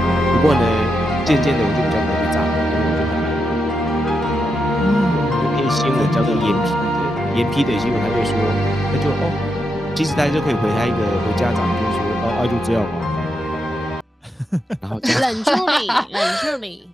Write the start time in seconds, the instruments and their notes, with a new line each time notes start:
Already playing: double bass section F1, cello section F2, grand piano F2 C3 C4 F4 C5 F5 G#5 A#5 C6, harp F2 F4 F5, viola section G#3, french horn section C4 F4, violin section F4 G4, clarinet C5, flute C6
0.02 harp C3
0.15 violin section C4, grand piano C5
0.32 violin section G#3, grand piano F5
0.51 violin section G3, grand piano F4 G#5, clarinet G#4, harp F5, flute G#5
0.72 violin section G#3, grand piano F5
0.92 violin section C4, grand piano C4
1.02 harp F5
1.07 clarinet F4, violin section F4, flute F5, grand piano F5
1.26 cello section D#2, double bass section D#2, grand piano D#2 D#5, harp D#3, violin section G3, french horn section A#3, viola section A#3, clarinet D#4, flute D#5
1.45 violin section A#3, grand piano A#4
1.51 harp D#4
1.61 violin section D#4, grand piano G4
1.76 harp G4
1.82 violin section G4, grand piano A#4
2.00 violin section D#4, grand piano G4, harp A#4
2.19 violin section A#3, grand piano A#4
2.24 harp G5
2.37 grand piano G3, violin section G3
2.50 harp A#4
2.55 violin section A#3, grand piano A#4
2.74 grand piano A#2, harp D#3, violin section D#4
2.93 violin section G4, grand piano A#4
3.01 harp D#4
3.12 violin section D#4, grand piano G4
3.24 harp G4
3.30 violin section A#3, grand piano A#4
3.48 violin section G3, grand piano G4, harp A#4
3.67 violin section A#3, clarinet F4, grand piano A#4 F5, flute F5
3.74 harp G5
3.85 grand piano G3 G5, violin section D#4, clarinet G4, flute G5
3.99 harp A#4
4.04 violin section G4, clarinet G#4, grand piano A#4 G#5, flute G#5
4.22 cello section D2, grand piano D2 A#5, double bass section D2, harp D3, violin section A#3 F4, french horn section F4, clarinet A#4, flute A#5
4.40 violin section D4, grand piano A#4
4.48 harp F3
4.60 violin section A#3, grand piano F4
4.73 harp A#4
4.77 violin section D4, grand piano A#4
4.96 violin section A#3, grand piano D4, harp F4
5.15 violin section D4, grand piano A#4
5.21 harp A#5
5.30 grand piano F3 C6, clarinet C5, flute C6
5.35 violin section A#3
5.45 harp F4
5.52 violin section D4, grand piano A#4
5.67 grand piano D2 D6, harp D3, clarinet D5, flute D6
5.72 violin section A#3
5.89 grand piano D4, violin section D4
5.95 harp F3
6.08 violin section A#3, grand piano F4
6.19 harp A#4
6.27 violin section D4, grand piano A#4
6.41 harp F4, clarinet A#4, grand piano A#5, flute A#5
6.45 violin section A#3, grand piano D4
6.64 violin section D4, grand piano A#4
6.68 harp A#5
6.81 grand piano F3, violin section A#3
6.94 harp F4
6.99 violin section D4, grand piano A#4
7.16 double bass section G1, grand piano G2 F5, cello section G2, harp G2, viola section A#3, french horn section A#3 A#4, clarinet F4, violin section G4, flute F5
7.21 violin section G3
7.36 violin section A#3, grand piano A#4
7.42 harp D3
7.56 violin section D4, grand piano G4
7.66 harp D4
7.74 violin section A#3, grand piano A#4
7.91 violin section G3, grand piano D4, harp A#4
8.10 violin section A#3, grand piano A#4
8.16 harp D5
8.28 grand piano G3, violin section D4
8.44 violin section A#3, grand piano A#4
8.63 harp G2, grand piano D3, violin section G3
8.81 violin section A#3, grand piano A#4
8.89 harp D3
9.00 violin section D4, grand piano G4
9.14 harp D4
9.18 violin section A#3, grand piano A#4
9.37 violin section G3, grand piano D4, harp A#4
9.55 violin section A#3, grand piano A#4
9.63 harp D5
9.73 grand piano G3, violin section D4
9.87 violin section A#3, harp A#4
9.91 grand piano A#4
10.08 double bass section F1, grand piano F2 G#5, cello section F2, timpani F2, harp F2, viola section G#3, french horn section C4, violin section F4 G4, clarinet G#4, flute G#5
10.28 grand piano C5
10.35 harp C3
10.47 grand piano F4
10.60 harp F4, grand piano C5
10.83 grand piano F4, harp C5
11.01 grand piano C5
11.09 harp F5
11.19 grand piano G3 A#5, clarinet A#4, flute A#5
11.38 grand piano C5
11.55 harp F2, grand piano C3 C6, clarinet C5, flute C6
11.74 grand piano C5
11.82 harp C3
11.90 grand piano G4
12.06 harp F4, grand piano C5
12.27 grand piano F4 G#5, clarinet G#4, flute G#5
12.44 grand piano C5
12.54 harp F5
12.62 grand piano G#3
12.77 harp C5
12.81 grand piano C5
13.00 grand piano D#2 C6, cello section D#2, double bass section D#2, harp D#3, french horn section A#3 G4, viola section A#3, violin section G4 A#4, clarinet C5, flute C6
13.17 grand piano D#5
13.24 harp D#4
13.38 grand piano A#4
13.48 harp G4
13.54 grand piano D#5
13.71 grand piano G4, harp D#5
13.91 grand piano D#5
13.96 harp G5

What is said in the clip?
不过呢，渐渐的我就比较不会被炸毛了，因为我就很懒得回应他们。嗯，对，有一篇新闻叫做真的严批的严批的新闻，他就说，他就哦，其实他就可以回他一个回家长，就是说，哦啊就这样哦，然后冷处理，冷处理。